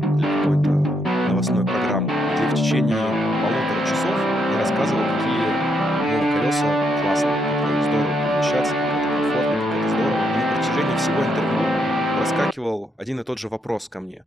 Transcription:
0.03 0.21 G2 medium
0.03 0.21 D3 medium
0.22 0.42 G2 medium
0.22 0.42 D3 medium
0.22 0.42 G3 medium
0.44 0.62 G2 medium
0.44 0.62 D3 medium
0.64 0.83 G2 medium
0.64 0.83 D3 medium
0.85 1.03 G2 medium
0.85 1.03 D3 medium
1.05 1.25 B2 medium
1.05 1.25 F#3 medium
1.05 1.25 B3 medium
1.27 1.45 B2 medium
1.27 1.45 F#3 medium
1.47 1.65 B2 medium
1.47 1.66 F#3 medium
1.67 1.87 B2 medium
1.67 1.87 F#3 medium
1.67 1.87 B3 medium
1.89 2.07 B2 medium
1.89 2.07 F#3 medium
2.08 2.27 D3 medium
2.08 2.28 A3 medium
2.08 2.28 C4 medium
2.28 2.48 D3 medium
2.28 2.48 A3 medium
2.28 2.49 C4 medium
2.50 2.68 D3 medium
2.50 2.69 A3 medium
2.71 2.89 D3 medium
2.71 2.89 A3 medium
2.90 3.94 A2 medium
3.12 3.93 E3 medium
3.32 3.72 C4 medium
3.53 4.56 E4 medium
3.73 4.34 C4 medium
3.94 4.76 E3 medium
4.14 5.18 G3 medium
4.36 4.96 C4 medium
4.56 5.59 A2 medium
4.77 5.58 E3 medium
4.97 5.37 C4 medium
5.18 6.01 E4 medium
5.38 6.00 C4 medium
5.59 5.99 E3 medium
5.79 6.00 G3 medium
6.00 6.21 D3 medium
6.21 6.41 D3 medium
6.42 7.22 D3 medium
6.62 7.02 D4 medium
6.82 7.86 F#4 medium
7.03 7.63 D4 medium
7.24 7.83 D3 medium
7.43 9.09 A3 medium
7.64 8.25 D4 medium
7.85 8.04 D3 medium
8.05 8.88 D3 medium
8.26 8.67 D4 medium
8.47 9.51 F#4 medium
8.68 9.29 D4 medium
8.89 9.51 D3 medium
9.09 10.16 A3 medium
9.30 9.51 D4 medium
9.51 10.54 A2 medium
9.71 10.53 E3 medium
9.92 10.31 C4 medium
10.13 11.16 G4 medium
10.33 10.94 C4 medium
10.54 11.35 E3 medium
10.74 11.77 G3 medium
10.95 11.56 C4 medium
11.16 12.19 A2 medium
11.36 12.18 E3 medium
11.57 11.98 C4 medium
11.78 12.51 G4 medium
11.99 12.51 C4 medium
12.19 12.51 E3 medium
12.39 12.51 G3 medium

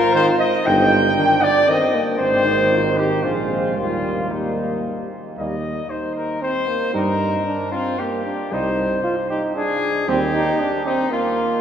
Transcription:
0.00 0.38 F4 loud
0.00 0.14 A#4 loud
0.13 0.30 D#3 medium
0.13 0.38 C5 loud
0.13 0.26 C5 loud
0.38 0.65 D#5 loud
0.38 0.68 D#5 loud
0.65 1.09 G1 loud
0.65 1.19 D#4 loud
0.65 1.44 G5 loud
1.17 1.34 D#3 medium
1.17 1.70 D4 medium
1.42 1.69 D5 loud
1.42 1.72 D5 loud
1.68 1.85 D#3 medium
1.68 1.96 C4 loud
1.68 2.01 D#5 loud
1.68 2.03 D#5 loud
1.94 2.19 A#3 medium
2.19 3.20 G#1 loud
2.19 3.26 D#3 medium
2.19 2.47 C4 loud
2.19 2.99 C5 loud
2.19 2.95 C5 loud
2.45 2.71 D#4 medium
2.72 2.84 F4 medium
2.98 3.23 D#4 loud
2.98 3.25 G4 loud
2.98 3.11 G4 medium
3.23 3.79 A#1 medium
3.23 3.76 G#3 medium
3.23 3.36 D4 medium
3.23 3.76 F4 medium
3.23 3.77 F4 medium
3.50 3.76 C4 medium
3.77 5.11 D#2 medium
3.77 4.30 G3 medium
3.77 5.08 A#3 medium
3.77 4.32 F4 medium
3.77 4.33 F4 medium
4.30 5.09 G3 medium
4.30 4.84 D#4 medium
4.30 4.85 D#4 medium
5.36 5.81 D#2 medium
5.36 5.56 G3 medium
5.36 5.55 A#3 medium
5.36 5.91 D#5 medium
5.90 6.44 D#4 medium
5.90 6.14 C5 medium
6.15 6.41 A#4 medium
6.42 6.69 C4 medium
6.42 6.93 C5 loud
6.68 6.95 A#3 medium
6.93 7.38 G2 medium
6.93 7.12 G3 medium
6.93 7.45 D#4 medium
6.93 7.12 D#4 medium
6.93 7.71 A#4 loud
7.46 7.72 D4 medium
7.72 8.01 C4 medium
7.72 8.00 F4 loud
7.99 8.25 A#3 medium
7.99 8.54 G4 medium
8.25 8.54 D4 medium
8.52 8.96 C2 medium
8.52 8.70 G3 medium
8.52 9.03 D#4 medium
8.52 8.71 D#4 medium
8.52 9.29 C5 loud
9.04 9.16 F4 medium
9.30 9.55 D#4 medium
9.30 9.42 G4 medium
9.55 10.07 D4 medium
9.55 10.10 G#4 loud
10.08 10.51 D#2 loud
10.08 10.26 G3 medium
10.08 10.20 C4 medium
10.08 10.27 C4 medium
10.08 10.85 G4 loud
10.34 10.61 D#4 loud
10.60 10.88 D4 medium
10.85 11.13 C4 medium
10.85 11.10 D#4 loud
11.12 11.60 A#3 loud
11.12 11.60 F4 loud

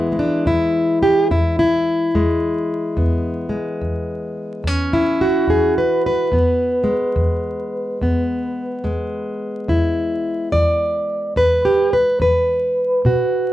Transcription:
0.00 0.39 E2 medium
0.00 6.33 E3 soft
0.00 0.12 G#3 medium
0.00 0.19 B3 medium
0.00 0.47 E4 medium
0.12 2.15 G#3 soft
0.19 0.46 D4 medium
0.46 1.23 E2 medium
0.46 1.02 E4 medium
1.03 1.30 G4 medium
1.31 2.07 E2 medium
1.31 1.58 E4 medium
1.59 4.92 E4 medium
2.15 2.91 E2 medium
2.15 3.49 G#3 soft
2.97 3.74 E2 medium
2.97 5.21 B3 soft
3.49 4.67 G#3 soft
3.81 4.59 E2 medium
4.64 5.42 E2 medium
4.64 5.78 C#4 medium
4.93 5.49 E4 medium
5.21 6.32 F#4 medium
5.47 6.25 E2 medium
5.47 5.77 G#4 medium
5.78 6.05 B4 medium
6.06 9.41 B4 medium
6.32 7.09 E2 medium
6.32 8.02 B3 soft
6.84 8.83 G#3 soft
7.16 7.93 E2 medium
8.01 8.78 E2 medium
8.01 11.65 B3 soft
8.84 9.61 E2 medium
8.84 13.04 G#3 medium
9.68 10.46 E2 medium
9.68 10.52 E4 medium
10.52 11.30 E2 medium
10.52 11.36 D5 loud
11.36 12.13 E2 medium
11.36 11.92 B4 medium
11.65 11.93 G4 medium
11.93 12.20 B4 medium
12.20 12.97 E2 medium
12.20 13.53 B4 medium
13.05 13.53 B2 medium
13.05 13.53 F#4 medium

